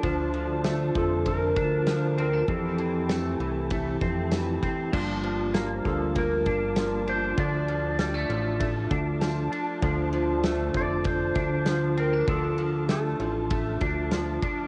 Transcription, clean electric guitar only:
X:1
M:4/4
L:1/16
Q:1/4=98
K:Gdor
V:1 name="Clean electric guitar"
[F,D]2 F,2 A,2 F,4 D2 F,2 C D | [E,C]2 E,2 A,2 E,2 A,2 C2 E,2 C2 | [F,D]2 F,2 B,2 F,2 B,2 D2 F,2 D2 | [F,D]2 F,2 G, A, F,2 A,2 D2 F,2 D2 |
[F,D]2 F,2 A,2 F,4 D2 F,2 C D | [F,D]2 F,2 A,2 F,2 A,2 D2 F,2 D2 |]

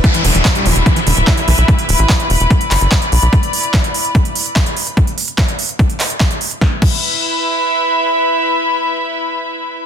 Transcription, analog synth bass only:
X:1
M:4/4
L:1/16
Q:1/4=146
K:C
V:1 name="Analog synth bass" clef=bass
z2 E,,, E,,, z2 E,,, E,,, z2 E,,, D,,, z2 B,,, B,,, | z2 D,,, A,,, z2 E,,, E,,, z2 G,,, G,,, z2 B,,, B,,, | z16 | z16 |
z16 | z16 |]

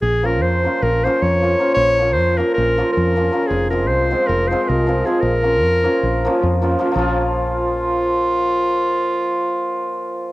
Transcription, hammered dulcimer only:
X:1
M:9/8
L:1/8
Q:3/8=104
K:Bbm
V:1 name="Hammered dulcimer"
z [F,B,DF] z [F,B,DF] z [F,B,DF] z [F,B,DF] [F,B,DF] | z [F,B,DF] z [F,B,DF] z [F,B,DF] z [F,B,DF] [F,B,DF] | z [F,A,CF] z [F,A,CF] z [F,A,CF] z [F,A,CF] [F,A,CF] | z [F,B,DF] z [F,B,DF] z [F,B,DF] z [F,B,DF] [F,B,DF] |
[F,B,DF]8- [F,B,DF]- | [F,B,DF]8- [F,B,DF] |]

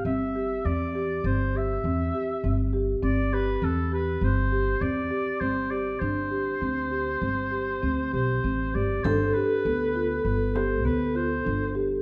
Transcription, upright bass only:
X:1
M:5/4
L:1/8
Q:1/4=100
K:G
V:1 name="Upright bass" clef=bass
G,,,2 E,,2 G,,,2 E,, z G,,,2 | G,,,2 E,,2 G,,,2 E,, z G,,,2 | G,,,2 D,,2 G,,,2 D,, B,,, A,,, G,,, | G,,, z D,,2 G,,,2 D,,2 G,,,2 |]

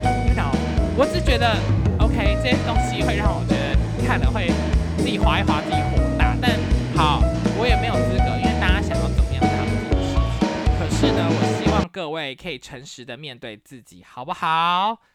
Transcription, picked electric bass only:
X:1
M:4/4
L:1/16
Q:1/4=121
K:B
V:1 name="Picked electric bass" clef=bass
G,,,2 G,,,2 D,,2 E,,2 z B,,, E,,, F,,, G,,,2 =C,, z | B,,,2 A,,,2 F,,,2 B,,2 C,,2 B,,, A,,,3 =A,,,2 | G,,,2 G,,,2 D,,2 E,,3 z B,,, E,,,2 z F,,, =C,, | B,,,2 A,,,2 F,,,2 B,,2 C,,2 B,,, A,,,3 =A,,,2 |
G,,,2 G,,,2 D,,2 E,,2 B,,,2 z E,,, F,,,2 =G,,, z | F,,,2 A,,,2 z2 F,,,2 =A,,,2 =A,,4 D,,2 |]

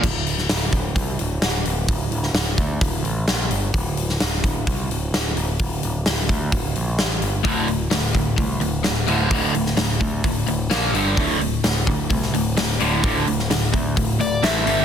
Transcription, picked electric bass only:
X:1
M:4/4
L:1/8
Q:1/4=129
K:Aphr
V:1 name="Picked electric bass" clef=bass
D,,,2 D,,, D,,, C,, D,,, D,,, D,,, | D,,, D,,, D,,, D,, D,,, A,,, B,,, G,,, | D,,,2 D,,, D,,, C,, D,,, D,,, D,,, | D,,, D,,, D,,, D,, D,,, B,,, A,,, G,,, |
D,,,2 D,,, D,,, C,, D,,, D,,, D,,, | D,,, D,,, D,,, D,, D,,, D,,, B,,, G,,, | D,,,2 D,,, D,,, C,, D,,, D,,, D,,, | D,,, D,,, D,,, D,, D,,, D,,, A,,, G,,, |]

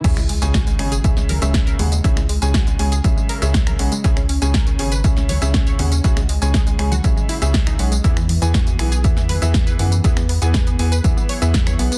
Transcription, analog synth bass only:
X:1
M:4/4
L:1/16
Q:1/4=120
K:C#m
V:1 name="Analog synth bass" clef=bass
C,,3 C,,3 G,,,2 C,,3 C,,3 D,,2 | C,,3 C,,3 C,,2 C,, z2 C,,3 B,,, z | C,,3 C,,3 G,,,2 C,,3 C,,3 D,,2 | C,,3 C,,3 C,,2 C,, z2 C,,3 B,,,2 |
E,,3 E,,3 B,,,2 E,,3 E,,3 F,,2 | E,,3 E,,3 E,,2 E,, z2 E,,3 B,,, z |]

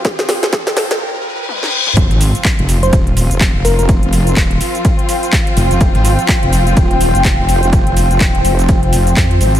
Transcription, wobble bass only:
X:1
M:4/4
L:1/16
Q:"Swing 16ths" 1/4=125
K:Cphr
V:1 name="Wobble bass" clef=bass
z16 | F,,, A,,,2 z2 F,,,3 E,,,3 F,,,2 F,,,3- | F,,, F,,,3 E,,,2 z8 F,,, F,,, | F,,, A,,,2 z2 F,,,3 E,,,3 F,,,2 F,,,3- |
F,,, F,,,3 E,,,2 F,,,4 F,,,2 F,,2 A,,,2 |]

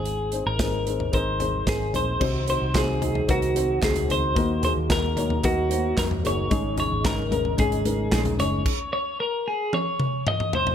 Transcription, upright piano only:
X:1
M:4/4
L:1/8
Q:1/4=112
K:Abmix
V:1 name="Upright piano"
[CEAc] [CEAc] [CEAB] [CEAc] [CEAB] [CEAc] [CEAB] [CEAc] | [CEGc] [CEGc] [CEGc] [CEGA] [CEGB] [CEGc] [CEGA] [CEGc] | [B,EGB] [B,EGA] [B,EGB] [B,EGd] [B,EGB] [B,EGc] [B,EGB] [B,EGA] | [A,DEA] [A,DEA] [A,DEB] [A,DEB] [A,DEA] [A,DEB] [A,DEA] [A,DEA] |
z8 |]
V:2 name="Upright piano" clef=bass
[A,,E,]2 z6 | C,3 z4 z | B,,3 z4 z | [A,,E,]3 z4 z |
z8 |]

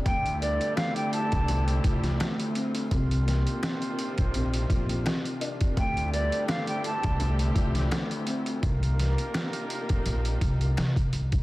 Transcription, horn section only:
X:1
M:4/4
L:1/8
Q:"Swing 16ths" 1/4=84
K:Dm
V:1 name="Horn section"
[DGAd]6- [DGAd] z | [CFGc]6- [CFGc] z | [DGAd]6- [DGAd] z | [B,FGB]6- [B,FGB] z |]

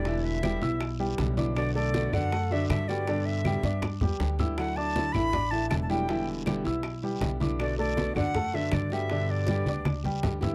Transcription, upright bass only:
X:1
M:4/4
L:1/8
Q:1/4=159
K:Bm
V:1 name="Upright bass" clef=bass
E,,,3 B,,,3 B,,,2- | B,,,3 F,,3 G,,2- | G,,3 G,,2 E,, D,,2- | D,,3 A,,,3 E,,,2- |
E,,,3 B,,,3 B,,,2- | B,,,3 F,,3 G,,2- | G,,3 D,,2 C,, D,,2 |]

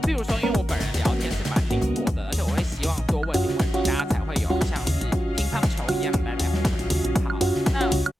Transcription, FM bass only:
X:1
M:4/4
L:1/16
Q:"Swing 16ths" 1/4=118
K:D#m
V:1 name="FM bass" clef=bass
G,,, z G,,,3 D,, G,,, D,, z2 F,,, z2 G,, C,, z | D,, z D,,3 A,,, D,, A,,, z2 F,, z3 C,, z | D,, z D,,3 A,,, D,, A,,, z2 C,, z4 z | D,, z D,,3 A,,, D,, A,,, z2 F,, z3 C,, z |]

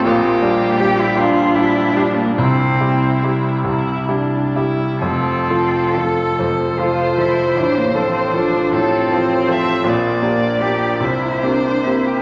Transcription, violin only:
X:1
M:6/8
L:1/8
Q:3/8=50
K:F
V:1 name="Violin"
G3 D3 | E3 E D E | A3 c3- | c3 A c e |
d3 c3 |]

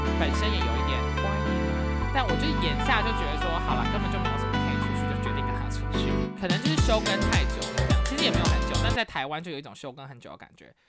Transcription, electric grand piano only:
X:1
M:4/4
L:1/16
Q:"Swing 16ths" 1/4=107
K:Ador
V:1 name="Electric grand piano"
[D,F,A,CE]8- [D,F,A,CE]2 [D,F,A,CE]4 z2 | [D,G,A,B,f]8- [D,G,A,B,f]2 [D,G,A,B,f]6 | [D,G,A,B,f]8- [D,G,A,B,f]2 [D,G,A,B,F] [D,G,A,B,F] z4 | [B,,C,G,A,E]8- [B,,C,G,A,E]2 [C,G,A,B,E] [B,,C,G,A,E]4- [B,,C,G,A,E] |]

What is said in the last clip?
本身也有一点 horny 吗？但我就眼下就觉得说，好了，根本就没有什么可以出去，就决定跟他出去。可能就是休更太久了，这样其实也没有很久，但在台湾就有一种休更很久的感觉。